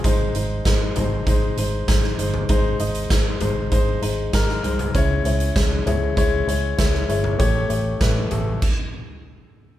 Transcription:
<<
  \new Staff \with { instrumentName = "Grand piano" } { \time 4/4 \key des \lydian \tempo 4 = 98 <aes ees' c''>8 <aes ees' c''>8 <aes ees' c''>8 <aes ees' c''>8 <aes ees' c''>8 <aes ees' c''>8 <aes ees' c''>8 <aes ees' c''>8 | <aes ees' c''>8 <aes ees' ees''>8 <aes ees' c''>8 <aes ees' c''>8 <aes ees' c''>8 <aes ees' c''>8 <aes ees' bes'>8 <aes ees' c''>8 | <aes fes' des''>8 <aes fes' des''>8 <aes fes' des''>8 <aes fes' des''>8 <aes fes' des''>8 <aes fes' des''>8 <aes fes' des''>8 <aes fes' des''>8 | <a g' cis''>8 <a g' cis''>8 <a g' ces''>8 <a g' a'>8 r2 | }
  \new Staff \with { instrumentName = "Grand piano" } { \clef bass \time 4/4 \key des \lydian aes,4. r2 r8 | aes,4. r2 r8 | des4. r2 r8 | a,4. r2 r8 | }
  \new Staff \with { instrumentName = "Fingered electric bass" } { \clef bass \time 4/4 \key des \lydian aes,,8 aes,,8 aes,,8 aes,,8 aes,,8 aes,,8 aes,,8 g,,8 | aes,,8 aes,,8 aes,,8 aes,,8 aes,,8 aes,,8 aes,,8 c,8 | des,8 des,8 des,8 des,8 des,8 des,8 des,8 g,,8 | a,,8 a,,8 a,,8 a,,8 r2 | }
  \new DrumStaff \with { instrumentName = "Drums" } \drummode { \time 4/4 <hh bd>8 hh8 <hh bd sn>8 <hh tomfh>8 <hh bd>8 hh8 <hh bd sn>16 sn16 hh16 tomfh16 | <hh bd>8 hh16 hh16 <hh bd sn>8 <hh tomfh>8 <hh bd>8 hh8 <hh bd sn>16 sn16 hh16 <hh tomfh>16 | <hh bd>8 hh16 hh16 <hh bd sn>8 <hh tomfh>8 <hh bd>8 hh8 <hh bd sn>16 sn16 hh16 tomfh16 | <hh bd>8 hh8 <hh bd sn>8 <hh tomfh>8 <cymc bd>4 r4 | }
>>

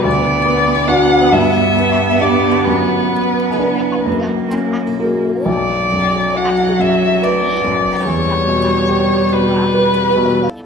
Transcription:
<<
  \new Staff \with { instrumentName = "Violin" } { \time 6/8 \key b \minor \tempo 4. = 46 d''4 fis''8 e''4 d''8 | b'4. r4. | d''4 fis''8 e''8 d''4 | cis''4. b'4. | }
  \new Staff \with { instrumentName = "Grand piano" } { \time 6/8 \key b \minor d,8 b8 <d' fis'>8 g,8 b8 <d' g'>8 | fis,8 b8 <d' b'>8 fis,8 cis'8 <fis' ais'>8 | b,,8 fis,8 fis'8 fis,8 b'8 fis,8 | e,8 b,8 g'8 b,8 b'8 b,8 | }
  \new Staff \with { instrumentName = "Cello" } { \clef bass \time 6/8 \key b \minor b2.~ | b4. ais4~ ais16 r16 | fis2. | g2. | }
>>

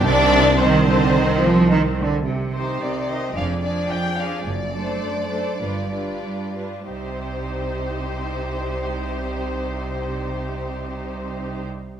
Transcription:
<<
  \new Staff \with { instrumentName = "Violin section" } { \time 4/4 \key c \minor \tempo 4 = 99 d''4 c''2~ c''8 r8 | r8 c''8 d''8 ees''8 f''8 d''8 g''8 f''8 | d''2.~ d''8 r8 | c''1~ |
c''1 | }
  \new Staff \with { instrumentName = "Violin section" } { \time 4/4 \key c \minor d'4 c'2~ c'8 r8 | r8 <g' c''>4 <g' c''>8 <aes' d''>8 <aes' d''>4 <aes' d''>8 | r8 <a' c''>4 <a' c''>8 <f' b'>8 <f' b'>4 <f' b'>8 | <g' c''>1~ |
<g' c''>1 | }
  \new Staff \with { instrumentName = "Viola section" } { \time 4/4 \key c \minor <ees c'>4 <ees c'>2~ <ees c'>8 r8 | r8 <ees ees'>4 <ees ees'>8 <f d'>8 <f d'>4 <f d'>8 | r8 <a d'>4 <a d'>8 <g d'>8 <g d'>4 <g d'>8 | <g ees'>1~ |
<g ees'>1 | }
  \new Staff \with { instrumentName = "Cello section" } { \clef bass \time 4/4 \key c \minor c4 ees8 d8 ees8 f8 ees8 d8 | c4 c4 f,4 f,4 | fis,4 fis,4 g,4 g,4 | c1~ |
c1 | }
  \new Staff \with { instrumentName = "Double bass section" } { \clef bass \time 4/4 \key c \minor c,2.~ c,8 r8 | c,4 r4 f,,4 r4 | fis,,4 r4 g,,4 r4 | c,1~ |
c,1 | }
>>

